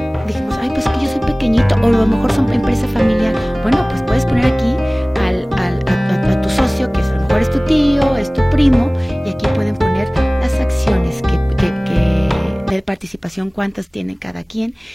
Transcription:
Already playing: D#2 D#3 C4 G4
0.00 D#4
0.14 cajon bass
0.34 C4
0.50 D#2 G4
0.70 D#4
0.85 D2 G4, cajon bass, cajon slap
1.06 C4
1.22 F1 G4
1.41 D#4
1.57 G1 G2, cajon bass
1.77 A#3
1.93 G4
2.12 D4
2.28 A1 G4, cajon bass, cajon slap
2.48 A#3
2.63 G1 G4
2.83 D4
2.99 F1 F3, cajon bass
3.19 C4
3.34 F1 G4, cajon slap
3.55 F4
3.72 A1 G4, cajon bass, cajon slap
3.91 C4
4.07 A#1 G4
4.28 F4
4.42 C2 C3 G4, cajon bass
4.78 D#4
5.16 A#3, cajon bass, cajon slap
5.51 C2 G4
5.87 C3 G3, cajon bass
6.23 C2 D#4
6.58 D2 A#3, cajon bass, cajon slap
6.94 C2 G4
7.29 F1 F3 A4, cajon bass
7.66 D#4
8.01 C4, cajon bass, cajon slap
8.38 F1 A4
8.73 F2 C4, cajon bass
9.09 F1 D#4
9.44 G1 C4, cajon bass, cajon slap
9.80 F1 A4
10.16 C2 C3 G4, cajon bass
10.53 D#4
10.87 A#3, cajon bass, cajon slap
11.24 C2 G4
11.58 C3 G3, cajon bass
11.96 C2 D#4
12.30 D2 A#3, cajon bass, cajon slap
12.67 C2 G4

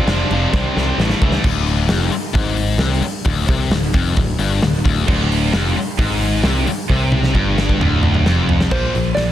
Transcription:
Already playing: D4
0.07 F1 F2 C3 F3, snare, crash
0.31 F1 F2 C3 F3, crash
0.53 C2 C3 G3 C4, kick, snare
0.76 C2 C3 G3 C4, snare
0.98 A1 A2 E3 A3, snare
1.09 snare
1.22 C#2 A2 E3 A3, kick
1.32 snare
1.44 D1 D2, kick, crash
1.67 open hi-hat
1.88 F1 F2, snare, open hi-hat
2.12 muted distorted electric guitar stroke, open hi-hat
2.34 G#1 G#2, kick, open hi-hat
2.57 open hi-hat
2.78 C2 C3, snare, open hi-hat
3.01 muted picked electric bass stroke, muted distorted electric guitar stroke, open hi-hat
3.25 D1 D2, kick, open hi-hat
3.48 C2 C3, kick, open hi-hat
3.70 D1 D2, snare, open hi-hat
3.94 F1 F2, kick, open hi-hat
4.16 D1 D2, kick, open hi-hat
4.39 G1 G2, open hi-hat
4.62 D1 D2, snare, open hi-hat
4.85 D1 D2, kick, open hi-hat
5.07 D1 D2, kick, crash
5.32 open hi-hat
5.53 F1 F2, snare, open hi-hat
5.77 muted distorted electric guitar stroke, open hi-hat
5.98 G#1 G#2, kick, open hi-hat
6.21 open hi-hat
6.43 C2 C3, snare, open hi-hat
6.66 muted picked electric bass stroke, muted distorted electric guitar stroke, open hi-hat
6.89 C2 C3, kick
7.12 high tom
7.23 snare
7.34 G1 G2, kick
7.58 snare
7.69 kick
7.80 D1 D2, mid tom
8.03 mid tom
8.14 mid tom
8.25 F1 F2, snare
8.49 floor tom
8.61 snare
8.71 A#1 A#2 F3 A#3 C5, kick, crash
8.94 A#1 A#2 F3, open hi-hat
9.14 A#1 A#2 D5, snare, open hi-hat
9.19 F3

